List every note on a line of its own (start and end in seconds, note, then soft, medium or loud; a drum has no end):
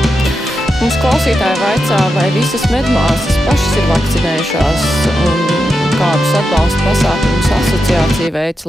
0.00 0.29 C2 medium
0.00 0.28 G3 medium
0.00 0.24 G4 medium
0.00 0.15 B4 medium
0.00 ride loud
0.04 0.27 C4 medium
0.04 0.25 E4 medium
0.04 0.24 C5 medium
0.04 snare loud
0.15 0.25 G4 medium
0.25 0.47 G3 medium
0.25 0.48 C4 medium
0.25 0.48 E4 medium
0.25 0.47 B4 medium
0.25 0.49 C5 medium
0.25 snare soft
0.25 ride medium
0.46 0.67 C3 medium
0.46 0.68 E3 medium
0.46 0.68 G3 medium
0.46 0.68 C4 medium
0.46 0.69 E4 medium
0.46 0.69 C5 loud
0.46 0.58 D5 medium
0.46 ride medium
0.58 0.69 A4 medium
0.68 1.37 D2 loud
0.68 1.11 A3 loud
0.68 1.12 C4 loud
0.68 1.14 F#4 loud
0.68 1.14 C5 loud
0.68 0.90 F#5 loud
0.68 kick loud
0.68 crash loud
0.90 1.01 E5 medium
0.90 1.11 E5 medium
0.90 ride medium
1.02 1.23 B4 medium
1.11 1.55 A3 medium
1.11 1.55 C4 medium
1.11 1.57 F#4 medium
1.11 1.57 C5 medium
1.11 1.37 E5 loud
1.11 snare loud
1.11 ride loud
1.23 1.35 C5 medium
1.33 1.45 D5 medium
1.33 1.55 D5 medium
1.33 ride medium
1.46 1.57 C5 medium
1.54 1.98 D3 loud
1.54 1.96 A3 loud
1.54 1.79 C4 loud
1.54 1.78 F#4 loud
1.54 1.78 B4 medium
1.54 1.67 B4 loud
1.54 1.76 C5 loud
1.54 ride loud
1.67 1.77 C5 medium
1.76 2.45 D3 medium
1.76 1.97 C4 medium
1.76 1.99 F#4 medium
1.76 1.88 B4 medium
1.76 1.98 C5 medium
1.76 1.99 C5 medium
1.76 snare soft
1.76 ride medium
1.88 1.97 A4 medium
1.97 2.41 A3 medium
1.97 2.22 C4 medium
1.97 2.22 F#4 medium
1.97 2.09 A4 medium
1.97 2.20 C5 medium
1.97 snare loud
1.97 ride loud
2.09 2.20 C5 medium
2.20 2.42 C4 medium
2.20 2.43 F#4 medium
2.20 2.44 C5 medium
2.20 2.42 D5 medium
2.20 snare soft
2.20 ride medium
2.42 2.62 D3 medium
2.42 2.63 A3 loud
2.42 2.63 C4 medium
2.42 2.65 F#4 medium
2.42 2.64 C5 medium
2.42 2.64 C5 loud
2.42 ride medium
2.63 3.16 G1 loud
2.63 3.29 G3 loud
2.63 3.04 B3 loud
2.63 3.07 D4 loud
2.63 3.06 G4 loud
2.63 2.86 B4 loud
2.63 3.07 B4 loud
2.63 2.73 F#5 loud
2.63 kick loud
2.63 ride loud
2.83 3.08 G4 medium
2.83 3.25 E5 loud
2.83 ride medium
3.05 3.49 B3 medium
3.05 3.51 D4 medium
3.05 3.50 G4 medium
3.05 3.19 B4 medium
3.05 3.52 B4 medium
3.05 snare loud
3.05 ride loud
3.19 3.40 G4 medium
3.26 3.47 G1 medium
3.26 3.50 D5 medium
3.30 kick medium
3.30 ride medium
3.48 4.20 G1 loud
3.48 3.94 G3 loud
3.48 3.92 B3 medium
3.48 3.74 D4 loud
3.48 3.73 F#4 loud
3.48 3.72 G4 loud
3.48 3.74 B4 medium
3.48 kick loud
3.48 ride loud
3.53 3.70 B4 loud
3.72 3.94 D4 medium
3.72 3.94 G4 medium
3.72 3.94 B4 medium
3.72 3.84 B4 medium
3.72 3.95 D5 medium
3.72 ride medium
3.84 3.95 G4 medium
3.93 4.38 B3 medium
3.93 4.19 D4 medium
3.93 4.17 G4 medium
3.93 4.06 B4 medium
3.93 4.15 B4 medium
3.93 snare loud
3.93 ride loud
4.06 4.18 G4 medium
4.16 4.39 D4 medium
4.16 4.39 G4 medium
4.16 4.39 B4 medium
4.16 ride medium
4.37 4.58 G3 medium
4.37 4.59 B3 loud
4.37 4.61 D4 loud
4.37 4.60 G4 medium
4.37 4.60 B4 loud
4.37 4.50 D5 medium
4.37 ride medium
4.50 4.61 A4 medium
4.59 5.29 D2 loud
4.59 5.25 D3 loud
4.59 5.47 F#3 loud
4.59 5.01 A3 medium
4.59 5.04 D4 loud
4.59 5.04 F#4 loud
4.59 5.05 C5 loud
4.59 4.84 E5 loud
4.59 4.82 F#5 loud
4.59 kick loud
4.59 crash loud
4.83 5.28 D5 loud
4.83 4.93 E5 medium
4.83 snare soft
4.83 ride medium
4.93 5.15 B4 medium
5.03 5.46 A3 medium
5.03 5.47 D4 medium
5.03 5.47 F#4 medium
5.03 5.48 C5 medium
5.03 snare loud
5.03 ride loud
5.16 5.26 C5 medium
5.26 5.70 C5 loud
5.26 5.37 D5 medium
5.26 ride medium
5.37 5.48 C5 medium
5.46 5.90 D3 loud
5.46 5.91 F#3 loud
5.46 5.71 A3 loud
5.46 5.72 D4 loud
5.46 5.69 F#4 loud
5.46 5.60 B4 loud
5.46 5.68 C5 loud
5.46 snare soft
5.46 ride loud
5.60 5.70 C5 medium
5.69 6.38 D3 loud
5.69 5.89 A3 medium
5.69 5.91 D4 medium
5.69 5.91 F#4 medium
5.69 5.94 A4 loud
5.69 5.81 B4 medium
5.69 5.92 C5 medium
5.69 ride medium
5.81 5.91 A4 medium
5.90 6.14 A3 medium
5.90 6.14 D4 medium
5.90 6.12 F#4 medium
5.90 6.02 A4 medium
5.90 6.16 B4 loud
5.90 6.11 C5 medium
5.90 snare loud
5.90 ride loud
6.02 6.13 C5 medium
6.12 6.34 A3 medium
6.12 6.36 D4 medium
6.12 6.35 F#4 medium
6.12 6.36 C5 medium
6.12 6.41 C5 medium
6.12 6.35 D5 medium
6.12 ride medium
6.34 6.55 D3 medium
6.34 6.55 F#3 loud
6.34 6.56 A3 medium
6.34 6.57 D4 medium
6.34 6.56 F#4 loud
6.34 6.56 C5 medium
6.34 6.57 C5 loud
6.34 ride medium
6.40 6.58 A4 loud
6.55 7.08 G1 loud
6.55 7.22 G3 loud
6.55 6.97 B3 medium
6.55 6.99 D4 loud
6.55 7.00 G4 loud
6.55 6.79 B4 medium
6.55 7.00 B4 loud
6.55 8.07 B4 medium
6.55 kick loud
6.55 ride loud
6.78 7.02 G4 medium
6.78 ride medium
6.98 7.43 B3 medium
6.98 7.44 D4 medium
6.98 7.44 G4 medium
6.98 7.44 B4 medium
6.98 7.12 B4 medium
6.98 snare loud
6.98 ride loud
7.12 7.34 G4 medium
7.22 7.40 G1 medium
7.22 snare medium
7.22 ride medium
7.43 8.13 G1 medium
7.43 7.87 G3 loud
7.43 7.85 B3 medium
7.43 7.66 D4 loud
7.43 7.66 F#4 medium
7.43 7.64 G4 loud
7.43 7.63 B4 loud
7.43 kick loud
7.43 snare medium
7.43 ride loud
7.57 snare medium
7.64 7.86 D4 medium
7.64 7.87 G4 medium
7.64 7.88 B4 medium
7.64 7.77 B4 medium
7.64 snare medium
7.64 ride medium
7.77 7.89 G4 medium
7.86 8.28 B3 medium
7.86 8.10 D4 medium
7.86 8.09 G4 medium
7.86 7.99 B4 medium
7.86 8.07 B4 medium
7.86 snare medium
7.86 ride loud
8.00 8.10 G4 medium
8.00 snare medium
8.08 8.28 D4 medium
8.08 8.28 G4 medium
8.08 8.28 B4 medium
8.08 snare loud
8.08 ride medium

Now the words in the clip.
Mums klausītāji vaicā, vai visas medmāsas pašas ir vakcinējušās un kādus atbalsta pasākumus asociācija veids,